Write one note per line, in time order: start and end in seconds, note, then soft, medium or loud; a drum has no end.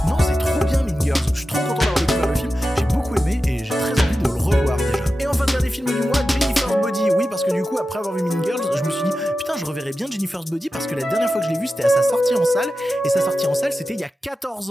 0.00 0.21 F#3 medium
0.00 0.21 C#4 medium
0.00 0.21 G#4 medium
0.00 0.21 A4 medium
0.00 0.21 D5 medium
0.00 0.21 E5 loud
0.00 0.08 F#5 medium
0.00 0.22 G#5 medium
0.00 0.21 A5 medium
0.00 0.21 B5 medium
0.00 0.22 C#6 medium
0.00 0.21 E6 medium
0.07 0.18 C#2 loud
0.07 0.33 F#5 medium
0.07 shaker medium
0.18 0.59 D2 loud
0.18 0.41 D3 medium
0.18 0.41 D4 medium
0.18 0.42 F#4 medium
0.18 0.42 C#5 medium
0.18 0.42 E5 loud
0.18 kick loud
0.18 shaker medium
0.34 shaker medium
0.45 1.33 E3 medium
0.45 1.33 D4 medium
0.45 1.33 F#4 medium
0.45 1.34 C#5 medium
0.45 1.34 E5 medium
0.45 open hi-hat medium
0.45 shaker medium
0.61 0.98 C#2 medium
0.61 cross-stick loud
0.61 shaker medium
0.74 kick loud
0.74 shaker medium
0.88 shaker medium
1.00 1.26 D2 loud
1.00 open hi-hat medium
1.00 shaker medium
1.15 snare medium
1.15 shaker medium
1.27 kick loud
1.27 shaker medium
1.42 shaker medium
1.54 2.08 D3 medium
1.54 2.07 D4 medium
1.54 2.09 F#4 medium
1.54 2.08 C#5 medium
1.54 2.09 F#5 loud
1.54 open hi-hat medium
1.54 shaker medium
1.69 shaker medium
1.81 kick loud
1.81 clap loud
1.81 shaker medium
1.96 2.08 C#2 medium
1.96 cross-stick loud
1.96 snare medium
1.96 shaker soft
2.08 2.34 B1 loud
2.08 2.52 B2 medium
2.08 2.53 B3 medium
2.08 2.53 D4 medium
2.08 2.53 A4 medium
2.08 2.53 C#5 medium
2.08 2.54 E5 loud
2.08 kick medium
2.08 cross-stick medium
2.08 snare medium
2.08 open hi-hat medium
2.08 shaker medium
2.23 cross-stick loud
2.23 shaker medium
2.35 2.75 B1 loud
2.35 kick loud
2.35 shaker medium
2.50 shaker medium
2.62 3.49 B2 medium
2.62 3.49 B3 medium
2.62 3.50 D4 medium
2.62 3.50 A4 medium
2.62 3.50 C#5 medium
2.62 3.50 F#5 medium
2.62 open hi-hat soft
2.62 shaker medium
2.77 3.14 C#2 medium
2.77 cross-stick loud
2.77 shaker medium
2.90 kick loud
2.90 shaker medium
3.05 shaker medium
3.17 3.42 B1 loud
3.17 cross-stick medium
3.17 open hi-hat medium
3.17 shaker medium
3.31 shaker medium
3.44 kick loud
3.44 shaker medium
3.58 shaker medium
3.70 4.36 B2 medium
3.70 4.36 B3 medium
3.70 4.37 D4 medium
3.70 4.37 A4 medium
3.70 4.37 C#5 medium
3.70 4.37 E5 loud
3.70 open hi-hat medium
3.70 shaker medium
3.86 shaker medium
3.98 4.23 C#2 loud
3.98 kick loud
3.98 clap loud
3.98 shaker medium
4.13 shaker medium
4.25 4.39 B1 loud
4.25 kick medium
4.25 cross-stick medium
4.25 open hi-hat medium
4.25 shaker medium
4.39 4.51 D2 loud
4.39 shaker medium
4.51 4.95 C#2 loud
4.51 4.73 C#3 medium
4.51 4.74 B3 medium
4.51 4.74 F#4 medium
4.51 4.74 G#4 medium
4.51 4.75 C#5 loud
4.51 kick loud
4.51 shaker medium
4.67 shaker medium
4.78 5.65 C#3 medium
4.78 5.66 B3 medium
4.78 5.66 F#4 medium
4.78 5.66 G#4 medium
4.78 5.66 B4 medium
4.78 open hi-hat soft
4.78 shaker medium
4.94 5.31 B1 medium
4.94 cross-stick loud
4.94 shaker medium
5.06 kick loud
5.06 shaker medium
5.21 shaker medium
5.33 5.58 C#2 loud
5.33 open hi-hat medium
5.33 shaker medium
5.48 snare medium
5.48 shaker medium
5.60 kick loud
5.60 shaker medium
5.75 shaker medium
5.86 6.52 C#3 medium
5.86 6.53 B3 medium
5.86 6.53 F#4 medium
5.86 6.53 G#4 medium
5.86 6.53 C#5 loud
5.86 open hi-hat medium
5.86 shaker medium
6.02 shaker medium
6.14 6.39 G#5 medium
6.14 kick loud
6.14 snare medium
6.14 shaker medium
6.29 6.42 B1 medium
6.29 snare medium
6.29 shaker medium
6.41 6.66 G#1 medium
6.41 6.66 E5 medium
6.41 snare medium
6.41 open hi-hat medium
6.41 shaker medium
6.56 snare loud
6.56 shaker medium
6.66 8.26 F#3 medium
6.66 8.26 C#4 medium
6.66 8.27 E4 medium
6.66 7.52 C#5 loud
6.66 8.28 G#5 medium
6.66 shaker medium
6.70 8.28 A4 medium
6.83 shaker soft
6.95 shaker medium
7.10 shaker medium
7.23 shaker medium
7.37 shaker medium
7.49 8.00 A4 medium
7.49 shaker medium
7.64 shaker medium
7.76 shaker medium
7.91 shaker medium
7.98 8.07 C#5 medium
8.04 8.61 B4 loud
8.04 shaker medium
8.18 shaker soft
8.29 8.84 F#3 medium
8.29 8.84 C#4 soft
8.29 8.83 E4 soft
8.29 8.85 G#4 soft
8.29 8.85 B4 medium
8.29 shaker medium
8.45 shaker soft
8.57 8.76 C#5 loud
8.57 shaker medium
8.72 9.81 D5 loud
8.72 shaker medium
8.82 10.69 D3 medium
8.82 10.69 D4 medium
8.82 10.70 E4 medium
8.82 10.70 F#4 medium
8.82 shaker medium
8.87 10.71 D5 medium
8.99 shaker soft
9.11 shaker medium
9.26 shaker medium
9.38 shaker medium
9.53 shaker medium
9.65 shaker medium
9.80 shaker medium
9.92 shaker medium
10.07 shaker medium
10.19 shaker medium
10.34 shaker medium
10.46 shaker medium
10.61 shaker soft
10.72 12.85 B2 medium
10.72 12.85 B3 medium
10.72 10.81 C#4 medium
10.72 12.86 E4 medium
10.72 12.86 A4 medium
10.72 shaker medium
10.76 12.89 D4 medium
10.76 12.87 C#5 medium
10.88 shaker medium
11.00 11.51 E5 loud
11.00 shaker medium
11.15 shaker soft
11.27 shaker medium
11.42 shaker medium
11.54 shaker medium
11.69 shaker medium
11.81 12.11 C#5 loud
11.81 shaker medium
11.96 shaker medium
12.08 12.92 B4 loud
12.08 shaker medium
12.23 shaker medium
12.36 shaker medium
12.50 shaker medium
12.63 shaker medium
12.78 shaker soft
12.89 13.71 C#5 loud
12.89 shaker medium
13.05 shaker medium
13.15 14.05 C#3 medium
13.15 14.05 C#4 medium
13.15 14.05 F#4 medium
13.15 14.05 G#4 medium
13.15 shaker medium
13.19 14.05 B4 medium
13.31 shaker soft
13.43 shaker medium
13.58 shaker medium
13.71 shaker medium
13.86 shaker medium
13.98 shaker medium